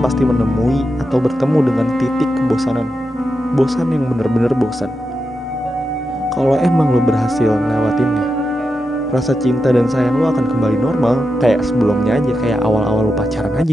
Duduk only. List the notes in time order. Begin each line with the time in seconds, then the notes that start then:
0.06 B3
1.02 D4
1.09 C4
3.14 B3
4.19 B3
6.30 C4
7.33 D4
8.35 D4
9.37 C4
10.91 B3
11.42 B3
13.54 C4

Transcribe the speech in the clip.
pasti menemui atau bertemu dengan titik kebosanan. Bosan yang bener-bener bosan. Kalau emang lo berhasil ngelewatinnya rasa cinta dan sayang lo akan kembali normal. Kayak sebelumnya aja kayak awal-awal lo pacaran aja